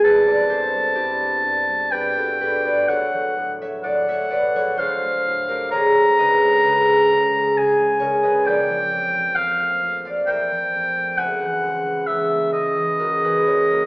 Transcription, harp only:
0.00 1.19 B3 soft
0.00 0.96 E4 medium
0.05 2.92 C2 medium
0.05 0.94 G4 medium
0.05 0.28 B4 medium
0.27 0.73 G3 soft
0.27 1.90 B4 medium
0.27 0.67 D5 medium
0.50 0.96 G2 soft
0.50 2.16 A4 medium
0.50 2.91 C5 medium
0.74 1.67 G3 soft
0.95 1.43 G2 soft
0.95 2.91 E4 medium
0.95 1.92 G4 medium
1.20 2.65 B3 soft
1.44 1.92 G2 soft
1.69 2.16 G3 soft
1.92 2.41 G2 soft
1.92 2.41 G4 medium
1.92 2.40 B4 medium
2.17 2.92 G3 soft
2.17 4.83 F#4 medium
2.17 2.57 A4 medium
2.41 2.93 G2 soft
2.41 2.92 G4 medium
2.41 2.65 B4 medium
2.65 2.92 B3 medium
2.65 2.93 B4 medium
2.65 3.05 D5 medium
2.88 4.78 D2 medium
2.88 3.84 A4 medium
2.88 3.61 C#5 medium
3.14 3.60 F#3 soft
3.38 3.84 A2 soft
3.61 4.54 F#3 soft
3.61 4.08 C#5 medium
3.61 4.01 E5 medium
3.84 4.30 A2 medium
3.84 4.56 A4 medium
3.84 4.29 D5 medium
4.08 5.02 A3 soft
4.08 4.55 C#5 medium
4.08 4.48 E5 medium
4.30 4.83 A2 soft
4.30 4.83 B4 medium
4.30 4.71 D5 medium
4.55 4.83 F#3 medium
4.55 4.78 A4 medium
4.55 4.95 C#5 medium
4.77 5.71 D2 medium
4.77 5.76 A4 medium
4.77 5.97 C5 medium
5.03 5.47 A3 soft
5.27 5.76 A2 soft
5.48 5.76 A3 medium
5.48 5.76 G4 medium
5.48 5.75 A#4 medium
5.71 8.49 D2 medium
5.71 6.65 G#4 medium
5.71 7.99 C#5 medium
5.96 6.42 G#3 soft
6.19 6.65 C#3 medium
6.19 6.63 B4 medium
6.19 8.22 D#5 medium
6.43 7.33 G#3 soft
6.65 7.11 C#3 soft
6.65 8.50 G#4 medium
6.65 8.23 B4 medium
6.89 8.22 C#4 soft
7.12 7.56 C#3 medium
7.34 7.78 G#3 soft
7.57 8.00 C#3 soft
7.79 8.50 G#3 medium
8.00 8.49 C#3 soft
8.00 8.45 A#4 medium
8.00 8.49 C#5 medium
8.23 8.49 C#4 soft
8.23 8.50 B4 medium
8.23 8.61 D#5 medium
8.45 11.22 A#1 medium
8.45 10.27 A#4 medium
8.45 10.05 D5 medium
8.69 9.14 F3 soft
8.92 9.35 F2 soft
9.15 10.04 F3 soft
9.36 9.81 F2 soft
9.60 10.95 A3 soft
9.82 10.26 F2 soft
10.05 10.50 F3 soft
10.05 11.23 D5 medium
10.05 10.44 F5 medium
10.27 10.73 F2 soft
10.27 12.98 A#4 medium
10.27 11.18 E5 medium
10.51 11.22 F3 soft
10.75 11.23 F2 soft
10.97 11.22 A3 soft
11.18 13.86 F#1 medium
11.18 13.86 E5 medium
11.18 13.86 G#5 medium
11.42 11.85 E3 soft
11.64 12.07 C#2 soft
11.86 12.75 E3 soft
12.08 12.52 C#2 soft
12.31 13.70 A#3 soft
12.54 13.00 C#2 soft
12.77 13.23 E3 soft
12.99 13.47 C#2 soft
12.99 13.71 F#4 medium
12.99 13.47 A#4 medium
13.24 13.86 E3 soft
13.24 13.86 G#4 soft
13.24 13.63 B4 medium
13.47 13.86 C#2 soft
13.47 13.70 A#4 soft
13.47 13.85 C#5 medium
13.71 13.86 A#3 soft
13.71 13.86 F#4 soft
13.71 13.86 A#4 medium

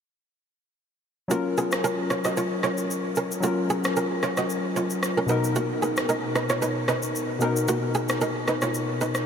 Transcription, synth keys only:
1.28 3.38 F#3 medium
1.28 3.39 C#4 medium
1.28 3.39 F4 medium
1.33 3.40 A#4 medium
3.40 5.24 F#3 medium
3.40 5.25 C#4 medium
3.40 5.26 F4 medium
3.46 5.27 A#4 medium
5.26 7.36 B2 medium
5.26 7.37 B3 medium
5.26 7.38 D#4 medium
5.31 7.39 A#4 medium
7.39 9.26 B2 medium
7.39 9.26 B3 medium
7.39 8.98 D#4 medium
7.44 8.99 A#4 medium

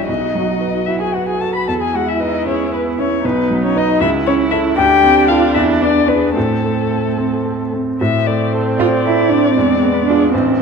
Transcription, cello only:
0.07 0.85 D#4 soft
0.88 1.02 E4 soft
1.00 1.15 G#4 soft
1.14 1.27 F#4 soft
1.27 1.42 G#4 soft
1.40 1.55 A4 soft
1.54 1.69 B4 soft
1.67 1.82 A4 soft
1.80 1.96 G#4 soft
1.95 2.07 F#4 soft
2.06 2.22 E4 soft
2.20 2.48 D#4 soft
2.47 2.73 C#4 soft
2.75 3.02 B3 soft
3.00 3.25 C#4 medium
3.25 3.66 B3 medium
3.65 3.79 C#4 medium
3.77 4.01 D#4 medium
4.02 4.10 E4 medium
4.26 4.51 C#4 medium
4.53 4.79 E4 medium
4.77 5.28 G4 medium
5.30 5.57 F4 medium
5.55 5.83 E4 medium
5.82 6.11 D4 medium
6.10 6.36 B3 medium
6.38 7.71 A3 soft
8.80 8.88 F4 medium
9.06 9.31 E4 medium
9.30 9.54 D4 medium
9.55 9.95 C4 medium
9.94 10.06 B3 medium
10.06 10.32 D4 medium
10.33 10.62 C4 medium

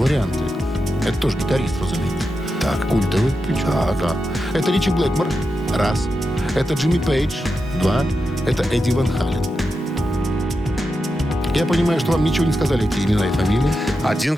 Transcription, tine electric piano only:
0.00 0.29 B3 medium
0.00 0.30 D#4 medium
0.00 0.31 E4 medium
0.00 0.31 F#4 loud
0.31 0.56 B3 medium
0.31 0.57 D#4 medium
0.31 0.57 E4 medium
0.31 0.57 F#4 medium
0.57 1.36 A3 medium
0.57 1.37 C#4 medium
0.57 1.38 E4 medium
0.62 1.38 G#4 medium
1.39 1.51 A3 medium
1.39 1.52 C#4 medium
1.39 1.52 E4 medium
1.39 1.52 G#4 loud
2.71 2.84 A3 medium
2.71 2.85 C#4 medium
2.71 2.85 E4 medium
2.71 2.86 G#4 loud
3.51 4.57 A3 loud
3.51 4.58 C#4 medium
3.51 4.59 E4 medium
3.56 4.60 G#4 loud
4.61 4.85 B3 medium
4.61 4.86 D#4 medium
4.61 4.86 F#4 medium
4.61 4.86 G#4 loud
4.86 5.65 B3 medium
4.86 5.65 D#4 medium
4.86 5.66 F#4 medium
4.91 5.67 G#4 medium
5.67 5.79 B3 medium
5.67 5.80 D#4 medium
5.67 5.80 F#4 medium
5.67 5.81 G#4 loud
7.01 7.13 B3 medium
7.01 7.14 D#4 medium
7.01 7.14 E4 medium
7.01 7.15 F#4 medium
7.80 8.59 B3 medium
7.80 8.60 D#4 medium
7.80 8.61 E4 medium
7.85 8.62 F#4 loud
8.62 9.13 B3 medium
8.62 9.14 D#4 medium
8.62 9.14 E4 medium
8.62 9.15 B4 loud
9.14 9.93 B3 medium
9.14 9.94 D#4 medium
9.14 9.95 F#4 medium
9.19 9.96 G#4 medium
9.96 10.08 B3 medium
9.96 10.08 D#4 medium
9.96 10.09 F#4 medium
9.96 10.09 G#4 medium
11.29 11.42 B3 medium
11.29 11.42 D#4 medium
11.29 11.42 F#4 medium
11.29 11.43 G#4 loud
12.09 13.14 B3 loud
12.09 13.15 D#4 medium
12.09 13.16 F#4 medium
12.14 13.17 G#4 loud
13.17 13.42 B3 medium
13.17 13.42 D#4 medium
13.17 13.43 F#4 medium
13.17 13.43 G#4 loud
13.43 14.22 B3 medium
13.43 14.23 D#4 medium
13.43 14.23 E4 medium
13.48 14.23 G#4 loud

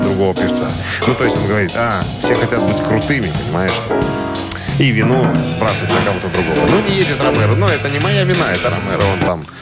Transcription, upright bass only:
0.02 0.66 B1 medium
0.69 1.32 F#1 medium
1.35 1.98 E1 medium
2.02 2.52 B1 medium
2.56 2.66 A#2 medium
2.67 3.31 D#2 medium
3.35 3.85 A#2 medium
3.90 muted upright bass stroke soft
4.02 4.65 F#2 medium
4.68 5.31 C#2 medium
5.34 5.67 B1 medium
5.68 6.00 G#1 medium
6.01 6.33 A#1 medium
6.34 6.67 B1 medium
6.67 7.00 D2 medium
7.01 7.33 C2 medium
7.34 7.66 G#1 loud
7.67 8.00 A1 loud
8.00 8.33 C#2 medium
8.33 8.66 E2 loud
8.67 8.77 G#2 medium
8.77 8.88 E2 medium
8.88 8.99 C#2 medium
9.00 9.20 F#2 loud
9.21 muted upright bass stroke soft

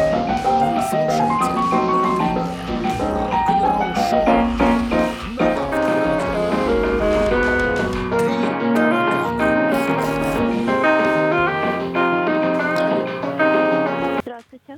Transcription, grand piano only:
0.00 0.26 F3 medium
0.00 0.26 G3 soft
0.00 0.26 C#4 medium
0.00 0.12 D#5 loud
0.13 0.28 F5 medium
0.28 0.44 F#5 medium
0.44 0.66 G3 medium
0.44 0.66 A#3 medium
0.44 0.66 C4 medium
0.44 0.60 G5 loud
0.61 0.76 F5 medium
0.78 0.93 E5 medium
0.93 1.08 D#5 medium
1.09 1.23 G3 soft
1.09 1.23 A#3 soft
1.09 1.23 C4 medium
1.09 1.19 F5 medium
1.19 1.30 G#5 medium
1.30 1.40 C6 loud
1.41 1.56 D#6 medium
1.56 1.72 C#6 medium
1.72 2.18 F#3 medium
1.72 2.18 A3 medium
1.72 2.19 D#4 medium
1.72 1.88 C6 medium
1.88 2.04 C#6 loud
2.04 2.20 C6 loud
2.20 2.34 F#3 soft
2.20 2.34 A3 soft
2.20 2.35 D#4 medium
2.20 2.65 A5 medium
2.99 3.21 G#3 medium
2.99 3.21 C4 medium
2.99 3.21 C#4 medium
2.99 3.22 D#4 medium
3.32 3.48 A#5 medium
3.48 3.63 G5 loud
3.64 3.78 G#3 soft
3.64 3.79 C4 soft
3.64 3.79 C#4 soft
3.64 3.79 D#4 soft
3.64 3.80 G#5 medium
3.80 3.96 F#5 loud
3.96 4.12 F5 medium
4.12 4.27 D#5 medium
4.27 4.38 A#3 loud
4.27 4.38 C#4 loud
4.27 4.37 F4 loud
4.60 4.70 A#3 loud
4.60 4.70 C#4 loud
4.60 4.70 F4 loud
4.92 5.02 C4 medium
4.92 5.02 D#4 loud
4.92 5.02 F4 medium
5.40 5.50 C4 loud
5.40 5.50 D#4 loud
5.40 5.50 F4 loud
5.56 5.82 C#3 medium
5.56 5.83 C#4 medium
5.56 5.83 C#5 medium
5.87 6.01 F3 medium
5.87 6.01 F4 medium
5.87 6.01 G#4 medium
6.04 6.30 C#3 medium
6.04 6.30 C#4 medium
6.04 6.30 C#5 medium
6.36 6.49 F3 medium
6.36 6.49 F4 medium
6.36 6.49 G#4 medium
6.52 6.65 F3 medium
6.52 6.65 F4 medium
6.52 6.65 G#4 medium
6.67 6.94 B2 medium
6.67 6.94 C#4 medium
6.67 6.94 A#4 medium
7.00 7.13 D#3 medium
7.00 7.13 D#4 medium
7.00 7.13 F#4 medium
7.16 7.29 D#3 medium
7.16 7.29 D#4 medium
7.16 7.29 F#4 medium
7.31 7.57 B2 medium
7.31 7.58 B3 medium
7.31 7.58 B4 medium
7.64 7.77 F3 medium
7.64 7.77 F4 medium
7.64 7.77 G#4 medium
7.79 8.06 B2 medium
7.79 8.06 B3 medium
7.79 8.06 B4 medium
8.12 8.38 A#2 medium
8.12 8.38 A#3 medium
8.12 8.39 A#4 medium
8.43 8.57 C#3 medium
8.43 8.57 C#4 medium
8.43 8.57 D#4 medium
8.59 8.86 A#2 medium
8.59 8.86 A#3 medium
8.59 8.86 A#4 medium
8.92 9.05 C#3 medium
8.92 9.05 C#4 medium
8.92 9.05 D#4 medium
9.08 9.21 C#3 medium
9.08 9.21 C#4 medium
9.08 9.22 D#4 medium
9.23 9.50 A#2 medium
9.23 9.50 A#3 medium
9.23 9.50 A#4 medium
9.56 9.69 C#3 medium
9.56 9.69 C#4 medium
9.56 9.70 F4 medium
9.72 9.85 C#3 medium
9.72 9.85 C#4 medium
9.72 9.85 F4 medium
9.88 10.14 A#2 medium
9.88 10.14 A#3 medium
9.88 10.14 A#4 medium
10.20 10.33 C#3 medium
10.20 10.33 C#4 medium
10.20 10.33 D#4 medium
10.36 10.62 A#2 medium
10.36 10.62 A#3 medium
10.36 10.62 A#4 medium
10.68 10.94 C3 medium
10.68 10.94 C4 medium
10.68 10.94 C5 medium
11.00 11.13 D#3 medium
11.00 11.13 D#4 medium
11.00 11.13 G4 medium
11.16 11.42 C3 medium
11.16 11.42 C4 medium
11.16 11.42 C5 medium
11.48 11.61 D#3 medium
11.48 11.61 D#4 medium
11.48 11.61 G4 medium
11.64 11.76 D#3 medium
11.64 11.77 D#4 medium
11.64 11.77 G4 medium
11.79 12.05 C3 medium
11.79 12.05 C4 medium
11.79 12.05 C5 medium
12.11 12.24 D#3 medium
12.11 12.24 D#4 medium
12.11 12.24 F4 medium
12.27 12.40 D#3 medium
12.27 12.40 D#4 medium
12.27 12.40 F4 medium
12.43 12.69 C3 medium
12.43 12.69 C4 medium
12.43 12.69 C5 medium
12.75 12.88 D#3 medium
12.75 12.88 D#4 medium
12.75 12.88 F4 medium
12.91 13.17 C3 medium
12.91 13.18 C4 medium
12.91 13.18 C5 medium
13.23 13.49 C#3 medium
13.23 13.49 C#4 medium
13.23 13.49 C#5 medium
13.55 13.68 F3 medium
13.55 13.68 F4 medium
13.55 13.68 G#4 medium
13.70 13.97 C#3 medium
13.70 13.97 C#4 medium
13.70 13.97 C#5 medium
14.02 14.15 F3 medium
14.02 14.15 F4 medium
14.02 14.15 G#4 medium

